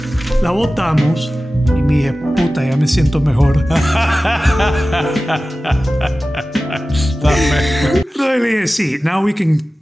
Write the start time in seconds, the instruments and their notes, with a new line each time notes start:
Already playing: fingered electric bass B1, reed electric piano B2 A3 C4 D#4 C5, upright piano B4
0.13 kick
0.28 upright piano C5, closed hi-hat
0.63 fingered electric bass A1, upright piano D#5, closed hi-hat
0.95 reed electric piano B2 A3, snare, closed hi-hat
1.00 reed electric piano D#4 C5
1.54 fingered electric bass B1
1.66 fingered electric bass E2, reed electric piano E3 B3, upright piano B4, kick, closed hi-hat
1.70 reed electric piano D4 G4
2.22 reed electric piano E3 B3, upright piano D5
2.26 reed electric piano D4 F#4
2.35 reed electric piano G4, snare, closed hi-hat
2.72 snare, closed hi-hat
2.92 fingered electric bass B1, kick
3.04 kick, closed hi-hat
3.28 muted fingered electric bass stroke
3.40 fingered electric bass D2, upright piano C#5, kick, closed hi-hat
3.74 fingered electric bass D#2, reed electric piano D#3 C#4, snare, closed hi-hat
3.78 reed electric piano F4 F#4
4.45 fingered electric bass D2, reed electric piano D3 C4, upright piano A4, kick, closed hi-hat, shaker
4.49 reed electric piano F4 E5
4.65 shaker
4.79 shaker
5.00 reed electric piano D3 C4 F4, shaker
5.04 reed electric piano A4, upright piano B4
5.14 snare, closed hi-hat, shaker
5.36 shaker
5.50 closed hi-hat, shaker
5.71 fingered electric bass C2, kick, shaker
5.84 upright piano C5, closed hi-hat, shaker
6.07 shaker
6.20 upright piano D5, closed hi-hat, shaker
6.40 shaker
6.53 reed electric piano D3 C4, snare, closed hi-hat, shaker
6.58 reed electric piano E4 E5
6.64 reed electric piano F4
6.75 shaker
6.89 fingered electric bass D2, shaker
7.11 shaker
7.22 fingered electric bass D2, reed electric piano D3 C4, kick, closed hi-hat, shaker
7.26 reed electric piano F4 F5, upright piano A4
7.45 shaker
7.59 shaker
7.80 reed electric piano D3 C4, upright piano C5, shaker
7.84 reed electric piano E4 E5
7.90 fingered electric bass E2, reed electric piano F4, shaker
7.95 snare, closed hi-hat